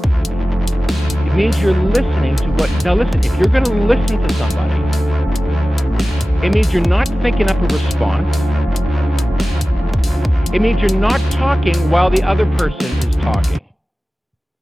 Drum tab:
HH |--x---x---x---o-|--x---x---x---o-|--x---x---x---o-|--x---x---x---o-|
SD |--------o-------|--------o-------|--------o-------|--------o-------|
T1 |----------------|----------------|----------------|----------------|
T2 |----------------|----------------|----------------|----------------|
BD |o---------------|----------o--o--|o---------------|----------o--o--|

HH |--x---x---x---o-|--x---x---x---o-|--x---x---x---o-|--x---x---xx--o-|
SD |--------o-------|--------o-------|--------o-------|--------o-------|
T1 |----------------|----------------|----------------|------------oo--|
T2 |----------------|----------------|----------------|---------------o|
BD |o---------------|----------o--o--|o---------------|----------o--o--|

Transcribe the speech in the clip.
It means you're listening to what. Now, listen, if you're going to listen to somebody, it means you're not thinking up a response. It means you're not talking while the other person is talking.